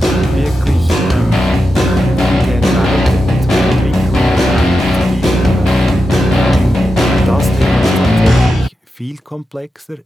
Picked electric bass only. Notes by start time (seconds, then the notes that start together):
0.01 B0
0.45 B0
0.67 E1
0.89 F#1
1.10 A1
1.33 B0
1.54 B0
1.76 B0
2.20 B0
2.41 B0
2.63 B0
2.85 B0
3.06 B0
3.28 B0
3.49 B0
3.94 B0
4.15 B0
4.37 C1
4.58 F1
4.80 B0
5.02 B0
5.24 B0
5.67 B0
5.88 B0
6.10 B0
6.32 B0
6.53 B0
6.75 B0
6.97 B0
7.40 B0
7.62 B0
7.84 F#1
8.05 A1
8.26 B0
8.48 B0